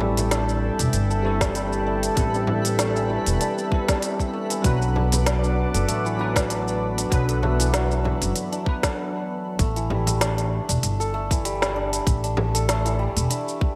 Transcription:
Already playing: A1 E3 G3 A3 B3 C4 D4 E4 A4 B4 E5 G5 A5
0.00 G3, frame drum
0.17 closed hi-hat, frame drum, shaker
0.31 D4, snare, closed hi-hat, shaker
0.49 shaker
0.79 E1 D4, closed hi-hat, shaker
0.93 G1, closed hi-hat, shaker
1.10 A4, shaker
1.22 G3 A3 C4 E4
1.26 A4
1.41 E3, kick, snare, closed hi-hat, shaker
1.55 G3, closed hi-hat, shaker
1.73 shaker
1.87 D4
2.03 closed hi-hat, shaker
2.15 A1 G3 C4 E4, kick, closed hi-hat, shaker
2.19 A4
2.34 D4, shaker
2.47 frame drum
2.65 A4, closed hi-hat, shaker
2.79 A3, snare, closed hi-hat, shaker
2.96 E3, shaker
3.10 G3
3.26 E1, closed hi-hat, shaker
3.41 D4, closed hi-hat, shaker
3.58 shaker
3.70 G3 C4 E4, kick
3.74 A4
3.88 D4, kick, snare, closed hi-hat, shaker
4.02 closed hi-hat, shaker
4.19 A4, kick, shaker
4.33 A3
4.50 E3, closed hi-hat, shaker
4.62 B1 F#3 B3 D4 B4 D5 F#5 D6, kick, closed hi-hat, shaker
4.66 B4
4.82 shaker
4.95 D4, frame drum
5.12 closed hi-hat, frame drum, shaker
5.26 snare, closed hi-hat, shaker
5.43 D4, shaker
5.74 F#1 A4, closed hi-hat, shaker
5.88 A1 A3, closed hi-hat, shaker
6.05 E3, shaker
6.17 F#3 B3 D4 B4
6.36 kick, snare, closed hi-hat, shaker
6.50 D4, closed hi-hat, shaker
6.68 shaker
6.98 D4, closed hi-hat, shaker
7.10 B1 F#3 B3 D4 B4 E5, kick, closed hi-hat, shaker
7.28 A4, closed hi-hat, shaker
7.43 A3, frame drum
7.59 E3, closed hi-hat, shaker
7.73 F#3, snare, closed hi-hat, shaker
7.91 shaker
8.04 D4, frame drum
8.22 F#1, closed hi-hat, shaker
8.36 closed hi-hat, shaker
8.52 D4, closed hi-hat, shaker
8.65 F#3 B3 D4 B4, kick
8.83 A4, kick, snare, closed hi-hat, shaker
9.59 A1 A3, kick, closed hi-hat, shaker
9.76 E3, closed hi-hat, shaker
9.90 G3, frame drum
10.07 closed hi-hat, frame drum, shaker
10.21 D4, snare, closed hi-hat, shaker
10.38 closed hi-hat, shaker
10.69 E1 D4, closed hi-hat, shaker
10.83 G1, closed hi-hat, shaker
11.00 A4, shaker
11.14 A3
11.31 E3, kick, closed hi-hat, shaker
11.45 G3, closed hi-hat, shaker
11.62 snare, shaker
11.76 D4
11.93 closed hi-hat, shaker
12.07 A1, kick, closed hi-hat, shaker
12.24 D4, closed hi-hat, shaker
12.37 frame drum
12.55 A4, closed hi-hat, shaker
12.68 A3, snare, closed hi-hat, shaker
12.85 E3, closed hi-hat, shaker
12.99 G3
13.17 E1, closed hi-hat, shaker
13.30 D4, closed hi-hat, shaker
13.48 shaker
13.61 kick

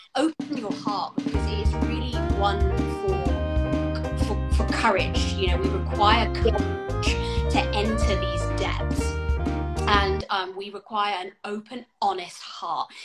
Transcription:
0.40 snare
0.55 snare
0.70 snare
0.87 snare
1.18 snare
1.26 snare
1.34 D#2 A#3 D#4 G4 A#4, kick, snare, crash
1.65 D2, kick, closed hi-hat
1.72 A#3 D#4 G4 A#4
1.81 D#4 G4 A#4, snare, closed hi-hat
2.12 D2 A#3 D#4 F4 G4 A#4, closed hi-hat
2.21 snare
2.30 D#2 A#3 D#4 G4 A#4, kick, snare, closed hi-hat
2.60 A#1, kick, closed hi-hat
2.70 A#3 D#4 G4 A#4
2.77 D2 D#4 G4 A#4, snare, closed hi-hat
3.07 C#2 A#3 D#4 G4 A#4, closed hi-hat
3.16 D2
3.25 D#2 D#3 C4 D#4 G4 C5, kick, snare, closed hi-hat
3.56 C2, kick, closed hi-hat
3.64 C4 D#4 G4 C5
3.71 D#2 D#4 G4 C5, snare, closed hi-hat
4.03 C4 D#4 G4 C5, closed hi-hat
4.11 D2
4.20 C2 C4 D#4 G4 C5, kick, snare, closed hi-hat
4.51 C2, kick, closed hi-hat
4.59 C4 D#4 G4 D5
4.68 D#4 G4 C5, snare, closed hi-hat
4.97 A#1 C4 D#4 G4 C5, closed hi-hat
5.07 E2
5.14 F2 C4 F4 G#4 C5, kick, snare, closed hi-hat
5.46 D#2, kick, closed hi-hat
5.52 C4 F4 G#4 C5
5.63 D#2 F4 G#4 C5, snare, closed hi-hat
5.91 C4 F4 G#4 C5, closed hi-hat
5.96 F4
6.03 F2
6.08 C2 C4 F4 G#4 C5, kick, snare, closed hi-hat
6.41 D#2, kick, closed hi-hat
6.48 C4 F4 G#4 D#5
6.53 G4
6.58 F2 F4 G#4 C5, snare, closed hi-hat
6.88 G#1 C4 F4 G#4 C5, closed hi-hat
6.98 A1
7.05 A#1 A#2 D4 F4 A#4 D5, kick, snare, closed hi-hat
7.37 D2, kick, closed hi-hat
7.45 D4 F4 A#4 D5
7.54 C2 D4 F4 A#4 C5, snare, closed hi-hat
7.84 D4 F4 A#4 D5, closed hi-hat
7.88 D5
7.93 A#1
8.00 A#1 D4 F4 A#4 D5, kick
8.34 G#1
8.40 D4 F4 A#4 D5
8.50 D4 F4 A#4
8.66 G1
8.79 D2 D4 F4 A#4 D5
8.91 snare
8.96 D#2 D#3 A#3 D#4 G4 A#4, kick, snare, closed hi-hat
9.00 A#4
9.29 kick, closed hi-hat
9.36 D#2 A#3 D#4 F4 G4 A#4
9.46 D2 D#4 G4 A#4, snare, closed hi-hat
9.75 D#2 A#3 D#4 G4 A#4, closed hi-hat
9.86 snare
9.93 D#2, kick, snare, closed hi-hat
10.09 A#3 D#4 G4 A#4

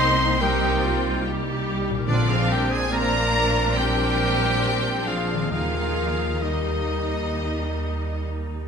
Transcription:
Already playing: C2 C3 A#3 C4 D#4 A#4 C5 D#5 C6
0.41 G3 C4 D#4 G4 A#4 G5
0.82 F4
1.24 G3 G4
1.90 A#2
1.94 C4
1.99 A#4
2.03 A#1 D6
2.07 A#2 D3 A#3 C4 D4 F4 D5
2.28 F3 F4 G#4 F5
2.49 G3 G4 A#4 G5
2.70 G#3 G#4 C5 G#5
2.91 A#3 C4 D4 A#4 D5 A#5
3.77 G3 G4 A#4 G5
5.06 F3 F4 G#4 F5
5.34 D#3
5.38 A#3
5.43 G5
5.47 D#5
5.52 D#2 D#3 F3 A#3 D#4 F4 G#4 A#4 F5
6.42 D#3 G3 D#4 G4 D#5

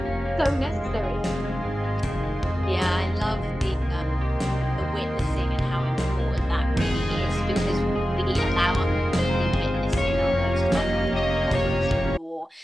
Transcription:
Already playing: A#3 F4 G4 C#5 F5 A#5
0.05 F1 C#4
0.25 A#3
0.45 F1 D#3 G#4 D#5 C6, kick, closed hi-hat
0.64 G#3
0.84 F1 C4
1.04 G#4
1.24 F1 C4, snare, closed hi-hat
1.44 G#3
1.64 G#1 C4
1.84 G#3
2.03 F1 D#3, kick, closed hi-hat
2.23 G#3
2.43 F2 C4, kick
2.63 G#4
2.82 F1 C4, snare, closed hi-hat
3.03 G#3
3.22 F1 C4, kick
3.43 G#3
3.60 C2 D#3 A#4 D#5 G5 C6, kick, closed hi-hat
3.82 A#3
4.01 C2 C4
4.21 G4
4.40 C2 C4, snare, closed hi-hat
4.61 A#3
4.80 D#2 C4
5.00 A#3
5.19 C2 D#3, kick, closed hi-hat
5.40 A#3
5.59 C3 C4, kick
5.80 G4
5.98 C2 C4, snare, closed hi-hat
6.19 A#3
6.38 C2 C4, kick
6.58 A#3
6.76 F1 F2 C3 D#3 G#3 C4 F4 G#4 D#5 F5 C6, kick, crash
6.82 G#4
6.97 C4
7.15 F1 G#3 C4 F4
7.21 D#3
7.37 C4
7.41 C6
7.46 D#6
7.56 F1 F2 C3 D#3 G#3 C4 F4, snare, closed hi-hat, tambourine
7.76 C4
7.95 F1 G#3 C4 F4 G#4
7.99 D#3
8.16 G#3
8.34 F1 D#3 G#3 C4, kick, closed hi-hat
8.39 F4 A#4
8.55 C4
8.74 F1 G#3 C4 F4, kick
8.79 D#3
8.94 C4
9.13 F1 F2 C3 D#3 G#3 C4 F4, snare, closed hi-hat, tambourine
9.19 C5
9.23 F5
9.29 A#5
9.34 C4 C6
9.52 G1 G#3 C4 F4 G#4, kick
9.57 D#3
9.74 G#3
9.92 F1 F3 A#3 C#4 G4 C#5 A#5, kick, closed hi-hat
9.98 C#5
10.14 C#4
10.29 F1 G4 G5
10.34 A#3 C#4
10.53 C#4
10.71 F1 F3 A#3 C#4 G4, snare, closed hi-hat, tambourine
10.77 D#5
10.93 C#4
11.10 F1 C#4 G4
11.16 D#5
11.33 A#3
11.50 F1 F3 A#3 C#4, kick, closed hi-hat
11.55 G4 C#5
11.73 C#4
11.90 F1 A#3 C#4 G4, kick
11.94 A#3
12.11 C#4

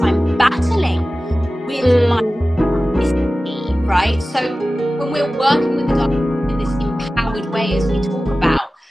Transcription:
Already playing: D#5
0.01 E2 E3 F#3 B3 D#4 E4 F#4 G#4
0.40 E2
0.58 E2
1.13 D#2
1.30 D#2
1.86 F#2
2.40 E2
2.57 F#1 F#3 B3 D#4 E4 G#4
2.94 B1 D#3 F#3 B3 C#4 D4 A#4
3.03 D#4
3.68 C#2
4.05 D#2
4.42 D#4 F#4
4.60 G#4
4.79 F#4 A#4
5.15 G#4 B4
5.33 A#4 C#5
5.50 F#3 B3 C#4 D#4 A#4
5.87 F#1 E3 F#3 B3 C#4 D#4 G#4
6.25 F#1
6.43 F#1
6.98 E1
7.16 E1
7.34 E4 G#4
7.52 G#4 B4
7.71 G#1 A#4 C#5
7.89 G#4 B4
8.25 F#1 E4 G#4
8.43 F#1 E3 B3 C#4 D#4 G#4

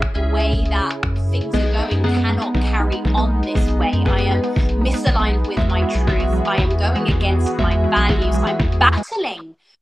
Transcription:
Already playing: C#3 C#4 E4 G#4
0.02 finger snap, kick
0.15 C#2 C#4 G#4 E5, closed hi-hat
0.40 closed hi-hat
0.53 kick
0.65 closed hi-hat
0.91 finger snap, closed hi-hat
1.03 F#2, finger snap, kick
1.16 closed hi-hat
1.41 closed hi-hat
1.53 B1 G#3 B3 D#4 G#4 D#5, snare, crash
1.66 closed hi-hat
1.79 D#4
1.91 F#2, closed hi-hat
2.04 B3 D#4 G#4 F#5, snare
2.17 B3, closed hi-hat
2.29 G#3
2.42 B3, closed hi-hat
2.54 B1 D#4, snare
2.67 closed hi-hat
2.80 D#4
2.92 B3, closed hi-hat
3.05 B1, snare
3.18 B3, closed hi-hat
3.43 closed hi-hat
3.55 B1 G#3 B3 G#4 D#5, kick, snare
3.68 closed hi-hat
3.81 D#4
3.93 F#2, closed hi-hat
4.06 B3 D#4 G#4 B4, kick, snare
4.18 B3, closed hi-hat
4.31 G#3
4.44 B3, closed hi-hat
4.56 B1 D#4, kick, snare
4.69 closed hi-hat
4.81 D#4
4.94 B3, closed hi-hat
5.07 B1, kick, snare
5.19 B3, closed hi-hat
5.44 closed hi-hat
5.57 E2 E3 F#3 G#3 F#4 G#4 E5, kick, snare
5.70 closed hi-hat
5.82 E4
5.95 B1, closed hi-hat
6.07 G#3 E4 F#4 E5, kick, snare
6.20 G#3, closed hi-hat
6.33 F#3
6.45 G#3, closed hi-hat
6.58 E2 E4, kick, snare
6.71 closed hi-hat
6.83 E4
6.96 G#3, closed hi-hat
7.08 E2, kick, snare
7.21 G#3, closed hi-hat
7.46 closed hi-hat
7.58 E2 F#3 G#3 F#4 E5, kick, snare
7.71 closed hi-hat
7.84 E4
7.96 B1, closed hi-hat
8.09 G#3 E4 F#4 E5, kick, snare
8.22 G#3, closed hi-hat
8.34 F#3
8.47 G#3, closed hi-hat
8.59 E2 E4, kick, snare
8.72 closed hi-hat
8.85 E4
8.97 G#3, closed hi-hat

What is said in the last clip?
The way that things are going cannot carry on this way. I am misaligned with my truth. I am going against my values. I'm battling